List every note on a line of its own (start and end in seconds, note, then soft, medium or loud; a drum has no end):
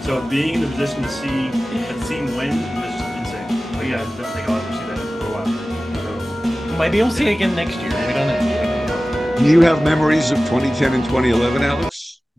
0.05 0.26 B1 medium
0.05 0.30 D#4 medium
0.05 0.29 B4 medium
0.05 kick loud
0.05 closed hi-hat medium
0.29 0.76 C#4 soft
0.29 0.76 A#4 medium
0.29 closed hi-hat medium
0.41 0.52 B1 medium
0.53 0.74 C#2 medium
0.53 snare loud
0.53 closed hi-hat medium
0.78 1.20 B1 medium
0.78 1.04 B3 medium
0.78 1.03 G#4 medium
0.78 1.01 D#5 medium
0.78 closed hi-hat medium
1.02 1.27 D#4 soft
1.02 1.27 A#4 medium
1.02 1.52 C#5 medium
1.02 kick medium
1.02 closed hi-hat medium
1.28 1.70 A#1 medium
1.28 1.53 D#4 soft
1.28 1.52 B4 medium
1.28 kick medium
1.28 closed hi-hat medium
1.50 1.77 B3 medium
1.50 1.77 G#4 medium
1.50 1.99 B4 medium
1.50 snare loud
1.50 closed hi-hat medium
1.76 1.97 A#1 medium
1.76 2.02 A#3 soft
1.76 2.02 F#4 medium
1.76 closed hi-hat medium
1.99 2.22 B1 medium
1.99 2.27 D#4 medium
1.99 2.46 B4 medium
1.99 2.26 B4 medium
1.99 kick loud
1.99 closed hi-hat medium
2.26 2.47 B1 medium
2.26 2.73 C#4 soft
2.26 2.73 A#4 medium
2.26 closed hi-hat medium
2.48 2.71 F#1 medium
2.48 3.68 F#5 medium
2.48 snare loud
2.48 closed hi-hat medium
2.75 2.96 A#1 medium
2.75 3.00 B3 medium
2.75 3.00 G#4 medium
2.75 closed hi-hat medium
2.99 3.20 A#1 medium
2.99 3.24 D#4 soft
2.99 3.24 A#4 medium
2.99 kick medium
2.99 closed hi-hat medium
3.24 3.66 B1 medium
3.24 3.49 D#4 medium
3.24 3.49 B4 medium
3.24 kick medium
3.24 closed hi-hat medium
3.49 3.74 B3 medium
3.49 3.74 G#4 medium
3.49 snare loud
3.49 closed hi-hat medium
3.73 4.15 F#1 medium
3.73 3.99 A#3 medium
3.73 3.98 F#4 medium
3.73 kick loud
3.73 closed hi-hat medium
3.97 4.23 E4 medium
3.97 4.23 C#5 loud
3.97 closed hi-hat medium
4.23 4.70 C#4 medium
4.23 4.69 A#4 medium
4.23 4.46 E5 medium
4.23 closed hi-hat medium
4.35 4.45 F#1 medium
4.46 4.67 F#1 medium
4.46 4.92 E5 medium
4.46 snare loud
4.46 closed hi-hat medium
4.72 5.14 A#1 medium
4.72 4.97 B3 medium
4.72 4.97 G#4 medium
4.72 closed hi-hat medium
4.96 5.21 C#4 medium
4.96 5.42 A#4 loud
4.96 5.21 A#4 medium
4.96 kick medium
4.96 closed hi-hat medium
5.21 5.62 G#1 medium
5.21 5.46 D#4 soft
5.21 5.45 B4 medium
5.21 kick medium
5.21 closed hi-hat medium
5.45 5.71 C#4 medium
5.45 5.70 G#4 medium
5.45 5.90 A#4 medium
5.45 snare loud
5.45 closed hi-hat medium
5.70 5.91 E1 medium
5.70 5.95 A#3 medium
5.70 5.95 F#4 medium
5.70 closed hi-hat medium
5.93 6.15 F#1 loud
5.93 6.20 E4 medium
5.93 7.37 A#4 medium
5.93 6.19 C#5 medium
5.93 kick loud
5.93 closed hi-hat medium
6.19 6.40 F#1 medium
6.19 6.66 C#4 soft
6.19 6.65 A#4 medium
6.19 closed hi-hat medium
6.43 6.64 C#2 medium
6.43 snare loud
6.43 closed hi-hat medium
6.67 6.88 D#2 medium
6.67 6.93 B3 medium
6.67 6.92 G#4 medium
6.67 closed hi-hat medium
6.92 7.13 E2 medium
6.92 7.18 C#4 soft
6.92 7.17 A#4 medium
6.92 kick medium
6.92 closed hi-hat medium
7.18 7.59 E2 medium
7.18 7.42 D#4 medium
7.18 7.42 B4 medium
7.18 kick medium
7.18 closed hi-hat medium
7.42 7.67 C#4 medium
7.42 7.66 G#4 medium
7.42 7.92 C#5 medium
7.42 snare loud
7.42 closed hi-hat medium
7.66 7.87 A#1 medium
7.66 7.92 A#3 soft
7.66 7.91 F#4 medium
7.66 kick medium
7.66 open hi-hat medium
7.90 8.11 B1 loud
7.90 8.15 B2 medium
7.90 8.15 D#3 medium
7.90 11.79 D#3 medium
7.90 8.15 F#3 medium
7.90 8.14 B3 medium
7.90 11.79 B3 medium
7.90 8.14 D#4 medium
7.90 8.16 D#4 medium
7.90 9.85 F#4 medium
7.90 8.15 B4 medium
7.90 8.90 D#5 loud
7.90 kick loud
7.90 crash medium
8.15 8.38 F#3 soft
8.15 8.39 B3 soft
8.15 8.62 C#4 medium
8.15 8.39 D#4 medium
8.15 8.61 A#4 medium
8.15 ride medium
8.28 8.38 B1 loud
8.38 8.60 D#2 loud
8.38 8.63 D#3 medium
8.38 8.64 F#3 medium
8.38 8.63 B3 medium
8.38 8.62 D#4 medium
8.38 snare loud
8.38 ride medium
8.64 8.85 C#2 medium
8.64 8.86 F#3 medium
8.64 8.87 B3 medium
8.64 8.89 B3 medium
8.64 8.87 D#4 medium
8.64 8.88 G#4 medium
8.64 ride medium
8.87 9.09 B1 loud
8.87 9.12 B2 medium
8.87 9.12 D#3 medium
8.87 9.13 F#3 medium
8.87 9.12 B3 medium
8.87 9.11 D#4 medium
8.87 9.13 D#4 soft
8.87 9.12 A#4 medium
8.87 9.13 B4 medium
8.87 kick medium
8.87 ride medium
9.12 9.54 B1 loud
9.12 9.36 F#3 medium
9.12 9.36 B3 medium
9.12 9.37 D#4 medium
9.12 9.36 B4 medium
9.12 9.63 B4 loud
9.12 kick medium
9.12 ride medium
9.36 9.61 D#3 medium
9.36 9.62 F#3 medium
9.36 9.61 B3 medium
9.36 9.60 D#4 medium
9.36 9.61 G#4 medium
9.36 snare loud
9.36 ride medium
9.61 9.83 A#1 medium
9.61 9.85 F#3 soft
9.61 9.87 A#3 medium
9.61 9.85 B3 soft
9.61 9.86 D#4 medium
9.61 9.86 F#4 medium
9.61 11.09 D#5 loud
9.61 kick loud
9.61 ride medium
9.85 10.07 B1 loud
9.85 10.10 B2 medium
9.85 10.11 D#3 medium
9.85 10.11 F#3 medium
9.85 10.10 B3 medium
9.85 10.08 D#4 medium
9.85 10.11 D#4 medium
9.85 11.80 G#4 medium
9.85 10.11 B4 loud
9.85 kick loud
9.85 ride medium
10.10 10.32 B1 loud
10.10 10.34 F#3 soft
10.10 10.34 B3 soft
10.10 10.58 C#4 medium
10.10 10.35 D#4 soft
10.10 10.57 A#4 medium
10.10 ride medium
10.34 10.56 F#1 medium
10.34 10.59 D#3 medium
10.34 10.60 F#3 medium
10.34 10.59 B3 medium
10.34 10.58 D#4 medium
10.34 snare loud
10.34 ride medium
10.59 10.80 F#1 loud
10.59 10.83 F#3 soft
10.59 10.84 B3 medium
10.59 10.85 B3 medium
10.59 10.84 D#4 medium
10.59 10.84 G#4 medium
10.59 ride medium
10.84 11.05 B1 medium
10.84 11.09 B2 medium
10.84 11.09 D#3 medium
10.84 11.09 F#3 loud
10.84 11.09 B3 medium
10.84 11.08 D#4 medium
10.84 11.09 D#4 medium
10.84 11.09 A#4 medium
10.84 kick medium
10.84 ride medium
11.09 11.51 D#2 medium
11.09 11.33 F#3 medium
11.09 11.33 B3 medium
11.09 11.33 D#4 medium
11.09 11.32 B4 medium
11.09 kick medium
11.09 ride medium
11.33 11.58 D#3 medium
11.33 11.58 F#3 medium
11.33 11.58 B3 medium
11.33 11.57 B3 medium
11.33 11.56 D#4 medium
11.33 11.58 G#4 medium
11.33 11.80 C#5 medium
11.33 snare loud
11.33 ride medium
11.57 11.79 D#2 medium
11.57 11.82 F#3 soft
11.57 11.83 A#3 medium
11.57 11.82 B3 soft
11.57 11.82 D#4 medium
11.57 11.83 F#4 medium
11.57 ride medium
11.82 11.89 E2 loud
11.82 11.89 E3 medium
11.82 11.89 F#3 medium
11.82 11.89 G#3 medium
11.82 11.89 B3 medium
11.82 11.89 E4 medium
11.82 11.89 F#4 medium
11.82 11.89 G#4 medium
11.82 11.89 B4 medium
11.82 11.89 D#5 loud
11.82 kick loud
11.82 ride medium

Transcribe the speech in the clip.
So being in the position to see a team win was insane. Like Yeah. I don't think I'll ever see that for a while. So Maybe we'll see it again next year. We Maybe. don't know. Yeah. We don't we'll know. hope. Do you have memories of 2010 and 2011, Alex?